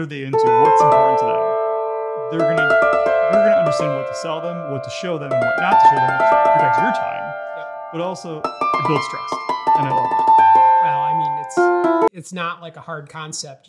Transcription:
0, 0, Header, 1, 2, 480
1, 0, Start_track
1, 0, Tempo, 500000
1, 11593, End_track
2, 0, Start_track
2, 0, Title_t, "Santur"
2, 0, Program_c, 0, 15
2, 317, Note_on_c, 0, 69, 52
2, 446, Note_on_c, 0, 71, 58
2, 624, Note_on_c, 0, 72, 63
2, 681, Note_off_c, 0, 71, 0
2, 768, Note_on_c, 0, 74, 63
2, 880, Note_on_c, 0, 76, 70
2, 2294, Note_off_c, 0, 76, 0
2, 2298, Note_on_c, 0, 76, 67
2, 2471, Note_on_c, 0, 77, 72
2, 2529, Note_off_c, 0, 76, 0
2, 2593, Note_on_c, 0, 76, 79
2, 2650, Note_off_c, 0, 77, 0
2, 2703, Note_off_c, 0, 74, 0
2, 2707, Note_on_c, 0, 74, 67
2, 2806, Note_off_c, 0, 76, 0
2, 2810, Note_on_c, 0, 76, 70
2, 2933, Note_off_c, 0, 72, 0
2, 2937, Note_on_c, 0, 72, 60
2, 3128, Note_off_c, 0, 69, 0
2, 3194, Note_off_c, 0, 76, 0
2, 3198, Note_on_c, 0, 76, 73
2, 3512, Note_off_c, 0, 74, 0
2, 3516, Note_on_c, 0, 74, 61
2, 3638, Note_off_c, 0, 72, 0
2, 3642, Note_on_c, 0, 72, 52
2, 5094, Note_off_c, 0, 76, 0
2, 5098, Note_on_c, 0, 76, 57
2, 5199, Note_on_c, 0, 77, 60
2, 5256, Note_off_c, 0, 76, 0
2, 5354, Note_on_c, 0, 79, 63
2, 5487, Note_on_c, 0, 81, 74
2, 5610, Note_off_c, 0, 81, 0
2, 5613, Note_on_c, 0, 81, 73
2, 5723, Note_off_c, 0, 79, 0
2, 5727, Note_on_c, 0, 79, 70
2, 5836, Note_off_c, 0, 77, 0
2, 5840, Note_on_c, 0, 77, 62
2, 5876, Note_off_c, 0, 74, 0
2, 5949, Note_on_c, 0, 76, 64
2, 6007, Note_off_c, 0, 77, 0
2, 6064, Note_on_c, 0, 74, 60
2, 6175, Note_off_c, 0, 72, 0
2, 6189, Note_off_c, 0, 76, 0
2, 6193, Note_on_c, 0, 76, 62
2, 6328, Note_on_c, 0, 77, 58
2, 6385, Note_off_c, 0, 76, 0
2, 6503, Note_off_c, 0, 79, 0
2, 6507, Note_on_c, 0, 79, 64
2, 7468, Note_off_c, 0, 81, 0
2, 8106, Note_on_c, 0, 88, 74
2, 8163, Note_off_c, 0, 77, 0
2, 8267, Note_on_c, 0, 86, 71
2, 8385, Note_on_c, 0, 84, 79
2, 8424, Note_off_c, 0, 74, 0
2, 8493, Note_off_c, 0, 79, 0
2, 8495, Note_on_c, 0, 83, 71
2, 8553, Note_off_c, 0, 84, 0
2, 8599, Note_on_c, 0, 84, 71
2, 8657, Note_off_c, 0, 83, 0
2, 8943, Note_off_c, 0, 84, 0
2, 8947, Note_on_c, 0, 84, 74
2, 9111, Note_on_c, 0, 83, 75
2, 9168, Note_off_c, 0, 84, 0
2, 9281, Note_on_c, 0, 81, 68
2, 9356, Note_off_c, 0, 81, 0
2, 9360, Note_on_c, 0, 81, 54
2, 9430, Note_off_c, 0, 81, 0
2, 9434, Note_on_c, 0, 81, 49
2, 9501, Note_off_c, 0, 81, 0
2, 9505, Note_on_c, 0, 81, 46
2, 9563, Note_off_c, 0, 88, 0
2, 9571, Note_off_c, 0, 81, 0
2, 9575, Note_on_c, 0, 81, 49
2, 9638, Note_off_c, 0, 81, 0
2, 9642, Note_on_c, 0, 81, 43
2, 9703, Note_off_c, 0, 81, 0
2, 9707, Note_on_c, 0, 81, 50
2, 9777, Note_off_c, 0, 81, 0
2, 9781, Note_on_c, 0, 81, 49
2, 9825, Note_off_c, 0, 86, 0
2, 9859, Note_off_c, 0, 81, 0
2, 9863, Note_on_c, 0, 81, 61
2, 9967, Note_on_c, 0, 79, 66
2, 10130, Note_on_c, 0, 72, 56
2, 10188, Note_off_c, 0, 83, 0
2, 11106, Note_on_c, 0, 65, 64
2, 11365, Note_on_c, 0, 64, 65
2, 11423, Note_off_c, 0, 65, 0
2, 11534, Note_on_c, 0, 69, 57
2, 11593, Note_off_c, 0, 64, 0
2, 11593, Note_off_c, 0, 69, 0
2, 11593, Note_off_c, 0, 72, 0
2, 11593, Note_off_c, 0, 79, 0
2, 11593, Note_off_c, 0, 81, 0
2, 11593, End_track
0, 0, End_of_file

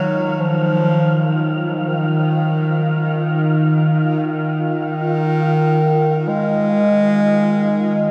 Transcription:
0, 0, Header, 1, 4, 480
1, 0, Start_track
1, 0, Tempo, 500000
1, 7785, End_track
2, 0, Start_track
2, 0, Title_t, "Synth texture"
2, 0, Program_c, 0, 99
2, 0, Note_on_c, 0, 65, 86
2, 0, Note_on_c, 0, 77, 86
2, 7785, Note_off_c, 0, 65, 0
2, 7785, Note_off_c, 0, 77, 0
2, 7785, End_track
3, 0, Start_track
3, 0, Title_t, "Bass clarinet"
3, 0, Program_c, 1, 71
3, 0, Note_on_c, 1, 54, 108
3, 383, Note_on_c, 1, 53, 110
3, 397, Note_off_c, 1, 54, 0
3, 1532, Note_off_c, 1, 53, 0
3, 1791, Note_on_c, 1, 51, 90
3, 3637, Note_off_c, 1, 51, 0
3, 4140, Note_on_c, 1, 51, 114
3, 6031, Note_on_c, 1, 56, 127
3, 6045, Note_off_c, 1, 51, 0
3, 7785, Note_off_c, 1, 56, 0
3, 7785, End_track
4, 0, Start_track
4, 0, Title_t, "Synth drone"
4, 0, Program_c, 2, 95
4, 0, Note_on_c, 2, 51, 71
4, 7785, Note_off_c, 2, 51, 0
4, 7785, End_track
0, 0, End_of_file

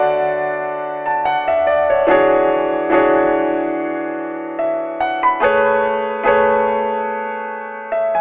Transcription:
0, 0, Header, 1, 2, 480
1, 0, Start_track
1, 0, Tempo, 833333
1, 1196, Time_signature, 4, 2, 24, 8
1, 4727, End_track
2, 0, Start_track
2, 0, Title_t, "Grand piano"
2, 0, Program_c, 0, 0
2, 0, Control_c, 0, 64, 127
2, 0, Note_on_c, 0, 50, 76
2, 0, Note_on_c, 0, 62, 74
2, 0, Note_on_c, 0, 66, 73
2, 0, Note_on_c, 0, 73, 90
2, 0, Note_on_c, 0, 74, 88
2, 0, Note_on_c, 0, 76, 66
2, 350, Note_off_c, 0, 50, 0
2, 354, Note_off_c, 0, 62, 0
2, 358, Note_off_c, 0, 66, 0
2, 362, Note_off_c, 0, 74, 0
2, 609, Note_on_c, 0, 81, 61
2, 713, Note_off_c, 0, 81, 0
2, 722, Note_on_c, 0, 78, 68
2, 843, Note_off_c, 0, 78, 0
2, 851, Note_off_c, 0, 76, 0
2, 851, Note_on_c, 0, 76, 69
2, 954, Note_off_c, 0, 76, 0
2, 961, Note_on_c, 0, 74, 64
2, 1082, Note_off_c, 0, 74, 0
2, 1093, Note_off_c, 0, 73, 0
2, 1093, Note_on_c, 0, 73, 58
2, 1191, Note_on_c, 0, 52, 85
2, 1197, Note_on_c, 0, 62, 77
2, 1203, Control_c, 0, 64, 0
2, 1203, Note_on_c, 0, 66, 71
2, 1207, Note_off_c, 0, 73, 0
2, 1209, Note_on_c, 0, 68, 76
2, 1216, Note_on_c, 0, 73, 88
2, 1321, Control_c, 0, 64, 127
2, 1493, Note_off_c, 0, 52, 0
2, 1495, Note_off_c, 0, 62, 0
2, 1498, Note_off_c, 0, 66, 0
2, 1502, Note_off_c, 0, 68, 0
2, 1505, Note_off_c, 0, 73, 0
2, 1669, Note_on_c, 0, 52, 77
2, 1676, Note_on_c, 0, 62, 71
2, 1682, Note_on_c, 0, 66, 73
2, 1687, Note_on_c, 0, 68, 70
2, 1693, Note_on_c, 0, 73, 84
2, 2270, Note_off_c, 0, 52, 0
2, 2274, Note_off_c, 0, 62, 0
2, 2277, Note_off_c, 0, 66, 0
2, 2279, Note_off_c, 0, 68, 0
2, 2282, Note_off_c, 0, 73, 0
2, 2642, Note_on_c, 0, 76, 63
2, 2868, Note_off_c, 0, 76, 0
2, 2883, Note_on_c, 0, 78, 64
2, 3003, Note_off_c, 0, 78, 0
2, 3013, Note_on_c, 0, 83, 64
2, 3111, Note_on_c, 0, 57, 78
2, 3119, Note_on_c, 0, 68, 73
2, 3123, Control_c, 0, 64, 0
2, 3127, Note_on_c, 0, 71, 78
2, 3134, Note_on_c, 0, 73, 89
2, 3226, Control_c, 0, 64, 127
2, 3238, Note_off_c, 0, 83, 0
2, 3413, Note_off_c, 0, 57, 0
2, 3417, Note_off_c, 0, 68, 0
2, 3421, Note_off_c, 0, 71, 0
2, 3424, Note_off_c, 0, 73, 0
2, 3591, Note_on_c, 0, 57, 78
2, 3598, Note_on_c, 0, 68, 74
2, 3605, Note_on_c, 0, 71, 70
2, 3614, Note_on_c, 0, 73, 83
2, 4191, Note_off_c, 0, 57, 0
2, 4195, Note_off_c, 0, 68, 0
2, 4198, Note_off_c, 0, 71, 0
2, 4203, Note_off_c, 0, 73, 0
2, 4561, Note_on_c, 0, 76, 61
2, 4682, Note_off_c, 0, 76, 0
2, 4693, Note_on_c, 0, 80, 67
2, 4727, Note_off_c, 0, 80, 0
2, 4727, End_track
0, 0, End_of_file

